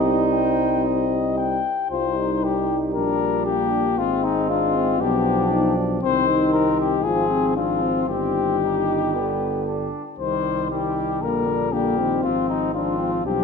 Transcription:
Already playing: C2 G3 C4 D#4 D#5
0.33 G5
0.85 D#5
1.38 G5
1.91 C2 G3 D#4 F4 C5
2.17 D#4
2.44 G4
2.94 A#1 D4 A#4
3.46 A#3 G4
3.98 G#1 G#3 C4 F4
4.24 D#4
4.50 D4 F4
4.76 C4
5.00 B1 F3 B3 D4 G4
5.51 D#4
5.77 D4
6.02 C2 D#3 C4 C5
6.28 D#4
6.53 A#4
6.80 G4
7.04 G#1 F3 C4 F4 G#4
7.30 C4
7.55 F3 C4 D4 F4
7.81 C4
8.08 G1 D#3 G3 C4 G4
8.62 D#4
9.14 D3 B3
9.66 D4
10.18 C2 D#3 G3 C5
10.70 D#3 G3 G4
11.22 A#1 D3 G3 A#3 A#4
11.47 D4
11.72 D3 G3 A#3 G4
11.98 D#3 C4
12.23 G#1 F3 C4 F4
12.50 D#4
12.74 F3 C4 D4 F4
12.99 C4
13.25 B1 F3 G3 D4 G4

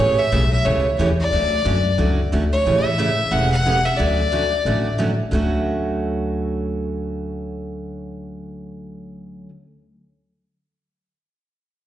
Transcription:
Already playing: C#5
0.00 A1 C#3 E3 A3 C#4 G4
0.19 E5
0.32 B1 C#3 E3 A3 C#4 G4
0.52 E5
0.65 C#2 C#3 E3 A3 C#4 G4 C#5
0.98 E2 C#3 E3 A3 C#4 G4 C#5
1.20 D5
1.32 D2 D3 F#3 A3 C#4 F#4
1.65 F#2 D3 F#3 A3 C#4 F#4
1.98 C#2 D3 F#3 A3 C#4 F#4
2.32 D2 D3 F#3 A3 C#4 F#4
2.52 C#5
2.66 A1 C#3 E3 A3 C#4 G4
2.85 E5
2.98 C#3 E3 A3 C#4 G4
3.31 E1 C#3 E3 A3 C#4 G4 F#5
3.52 F#5
3.65 C#3 E3 A3 C#4 G4
3.85 E5
3.97 D2 D3 F#3 A3 C#4 F#4 D5
4.32 D3 F#3 A3 C#4 F#4
4.65 A1 D3 F#3 A3 C#4 F#4
4.98 D3 F#3 A3 C#4 F#4
5.31 D2 D3 F#3 A3 C#4 F#4

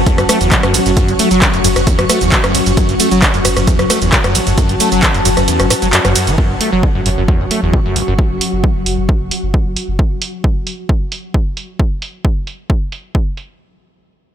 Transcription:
Already playing: F#3 C#4 F#4 F#5 C#6
0.06 E2, kick, closed hi-hat, shaker
0.18 F#1 G2, cross-stick, closed hi-hat, shaker
0.29 A3, cross-stick, open hi-hat, ride, shaker
0.41 F#1 E2, closed hi-hat, shaker
0.52 C#3, kick, clap, closed hi-hat, shaker
0.63 F#1 F#2, cross-stick, closed hi-hat, shaker
0.74 F#1, open hi-hat, ride, shaker
0.86 F#1 F#2, closed hi-hat, shaker
0.97 F#2, kick, closed hi-hat, shaker
1.08 F#1 G2, closed hi-hat, shaker
1.19 A3, open hi-hat, ride, shaker
1.31 F#1 F#3, closed hi-hat, shaker
1.42 C#3, kick, clap, closed hi-hat, shaker
1.54 F#1 F#2, closed hi-hat, shaker
1.64 F#1 F#2, open hi-hat, ride, shaker
1.76 F#1 F#2, cross-stick, closed hi-hat, shaker
1.87 E2, kick, closed hi-hat, shaker
1.99 F#1 G2, cross-stick, closed hi-hat, shaker
2.10 A3, cross-stick, open hi-hat, ride, shaker
2.21 F#1 E2, closed hi-hat, shaker
2.32 C#3, kick, clap, closed hi-hat, shaker
2.44 F#1 F#2, cross-stick, closed hi-hat, shaker
2.55 F#1, open hi-hat, ride, shaker
2.66 F#1 F#2, closed hi-hat, shaker
2.77 F#2, kick, closed hi-hat, shaker
2.89 F#1 G2, closed hi-hat, shaker
3.00 A3, open hi-hat, ride, shaker
3.11 F#1 F#3, closed hi-hat, shaker
3.22 C#3, kick, clap, closed hi-hat, shaker
3.34 F#1 F#2, closed hi-hat, shaker
3.45 F#1 F#2, cross-stick, open hi-hat, ride, shaker
3.54 F#1 F#2 A5, cross-stick, closed hi-hat, shaker
3.67 E2, kick, closed hi-hat, shaker
3.79 F#1 G2, cross-stick, closed hi-hat, shaker
3.90 A3, cross-stick, open hi-hat, ride, shaker
4.02 F#1 E2, closed hi-hat, shaker
4.13 C#3, kick, clap, closed hi-hat, shaker
4.24 F#1 F#2, cross-stick, closed hi-hat, shaker
4.35 F#1, open hi-hat, ride, shaker
4.47 F#1 F#2, closed hi-hat, shaker
4.58 F#2, kick, closed hi-hat, shaker
4.69 F#1 G2, closed hi-hat, shaker
4.80 A3, open hi-hat, ride, shaker
4.92 F#1 F#3, closed hi-hat, shaker
5.03 C#3, kick, clap, closed hi-hat, shaker
5.14 F#1 F#2, closed hi-hat, shaker
5.25 F#1 F#2, open hi-hat, ride, shaker
5.37 F#1 F#2, cross-stick, closed hi-hat, shaker
5.48 E2, closed hi-hat, shaker
5.60 F#1 G2, cross-stick, closed hi-hat, shaker
5.70 A2, cross-stick, open hi-hat, ride, shaker
5.82 F#1 F#3, closed hi-hat, shaker
5.93 F#2, clap, closed hi-hat, shaker
6.05 F#1 F#2, cross-stick, closed hi-hat, shaker
6.16 F#2, open hi-hat, ride, shaker
6.27 F#1 E3, closed hi-hat, shaker
6.38 F#2 F#3 C#4 F#4, kick
6.50 F#1 G2
6.61 A3, open hi-hat
6.72 F#1 F#3
6.83 C#3, kick
6.95 F#1 F#2
7.06 F#1 F#2, open hi-hat
7.17 F#1 F#2
7.28 E2, kick
7.40 F#1 G2
7.51 A3, open hi-hat
7.63 F#1 E2
7.73 C#3, kick
7.85 F#1 F#2
7.96 F#1, open hi-hat
8.08 F#1 F#2
8.19 kick
8.30 F#1
8.41 open hi-hat
8.53 F#1
8.64 kick
8.75 F#1
8.86 F#1, open hi-hat
8.98 F#1
9.09 kick
9.21 F#1
9.31 open hi-hat
9.43 F#1
9.54 kick
9.66 F#1
9.77 open hi-hat
9.88 F#1
9.99 kick
10.22 open hi-hat
10.44 kick
10.67 open hi-hat
10.89 kick
11.12 open hi-hat
11.34 kick
11.57 open hi-hat
11.79 kick
12.02 open hi-hat
12.25 kick
12.47 open hi-hat
12.70 kick
12.92 open hi-hat
13.15 kick
13.37 open hi-hat

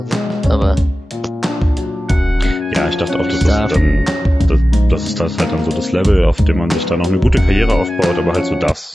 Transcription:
Already playing: B2
0.12 G#3, snare, clap, closed hi-hat
0.30 snare
0.43 C#4, kick, closed hi-hat
0.62 kick
0.77 kick, closed hi-hat
1.11 A#2, closed hi-hat
1.43 D4, snare, clap, closed hi-hat
1.62 kick
1.77 F#3, closed hi-hat
2.09 D#1 F#2 F#5, kick, closed hi-hat
2.42 F#2, closed hi-hat
2.60 G#5
2.75 F3, snare, clap, closed hi-hat
3.07 C#4 F#5, closed hi-hat
3.41 kick, closed hi-hat
3.74 F#1 F#2 A#5, kick, closed hi-hat
4.07 C#4, snare, clap, closed hi-hat
4.25 kick
4.40 A#1 C#3, kick, closed hi-hat
4.72 G#2, closed hi-hat
5.06 G#2, closed hi-hat
5.39 A#3, snare, clap, closed hi-hat
5.58 snare
5.71 C4, closed hi-hat
6.05 G#1, kick, closed hi-hat
6.38 G#2, kick, closed hi-hat
6.71 B3, snare, clap, closed hi-hat
7.04 F#3, closed hi-hat
7.22 D1, kick
7.37 D#1 F#2 F#5, kick, closed hi-hat
7.70 F#2, closed hi-hat
7.88 G#5
8.03 F3, snare, clap, closed hi-hat
8.35 C#4 F#5, closed hi-hat
8.68 closed hi-hat

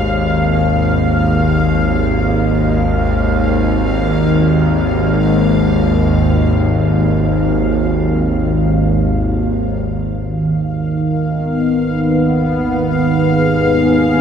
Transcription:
Already playing: G#1 D#2 F5
10.17 G#1 D#2 D#3 F5
11.22 B3
12.94 G#4

